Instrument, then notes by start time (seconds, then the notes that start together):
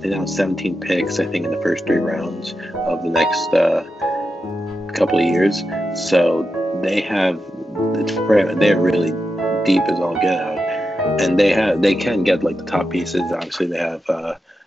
upright piano
Already playing: D#2 G#4 B4 D#5
0.11 D#3 G3 C#4
1.00 G#2 D#4 F#4 B4
1.44 C#5
1.86 F#3 G#3 B3 F#4 B4 D#5
2.74 B4 D#5 F#5
3.15 D#5 F#5 A#5
4.00 B4 C#5 G#5
4.43 G#2
5.07 B4 C#5 F#5
5.29 E3 G#3 C#4
5.72 E5
6.04 E5
6.13 B4 D#5
6.54 E4 C#5
7.75 A2 C#4 E4 A4
8.16 B4
8.57 E3 E4 A4 C#5
8.61 A3 C#4
9.38 C#5 E5
9.42 A4
9.77 G#5
10.15 F#5
10.57 E5
10.99 D#5
11.04 D#2 G4 A#4
11.88 G3 A#3 D#4
12.74 E2
13.19 G#5